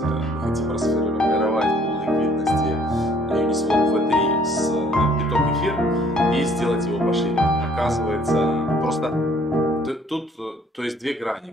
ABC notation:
X:1
M:12/8
L:1/8
Q:3/8=49
K:Eb
V:1 name="Grand piano"
z3 g a2 g3 a b2 | c' b2 a3 g4- g z |]
V:2 name="Grand piano" clef=bass
E,, B,, [G,B,E] [G,B,E] G, [G,B,E] E,, B,, [G,B,E] [G,B,E] G, [G,B,E] | D,, D, [F,B,F] [F,B,F] F, [F,B,F] E,, B,, [E,B,G] [E,B,G] E, [E,B,G] |]